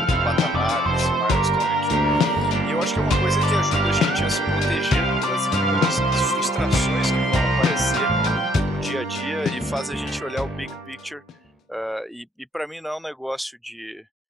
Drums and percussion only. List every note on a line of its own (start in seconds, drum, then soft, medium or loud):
0.09 kick medium
0.09 closed hi-hat medium
0.38 snare loud
0.38 closed hi-hat medium
0.69 closed hi-hat medium
0.99 closed hi-hat medium
1.30 kick loud
1.30 closed hi-hat medium
1.60 closed hi-hat medium
1.90 closed hi-hat medium
2.21 snare loud
2.21 closed hi-hat medium
2.51 closed hi-hat medium
2.81 closed hi-hat medium
3.11 kick loud
3.11 closed hi-hat loud
3.41 closed hi-hat medium
3.71 closed hi-hat medium
4.01 snare loud
4.01 closed hi-hat medium
4.31 closed hi-hat medium
4.61 closed hi-hat medium
4.91 kick loud
4.91 closed hi-hat medium
5.22 closed hi-hat medium
5.52 closed hi-hat medium
5.82 snare loud
5.82 closed hi-hat medium
6.12 closed hi-hat medium
6.43 closed hi-hat medium
6.73 kick loud
6.73 closed hi-hat medium
7.03 closed hi-hat medium
7.33 kick medium
7.33 closed hi-hat medium
7.63 snare loud
7.63 closed hi-hat loud
7.94 closed hi-hat medium
8.24 closed hi-hat medium
8.54 kick loud
8.54 closed hi-hat medium
8.85 closed hi-hat medium
9.15 closed hi-hat medium
9.46 snare loud
9.46 closed hi-hat medium
9.76 closed hi-hat medium
10.07 closed hi-hat medium
10.37 kick loud
10.37 closed hi-hat medium
10.68 closed hi-hat soft
10.99 closed hi-hat medium
11.29 snare loud
11.29 closed hi-hat medium
11.59 closed hi-hat medium
11.90 closed hi-hat medium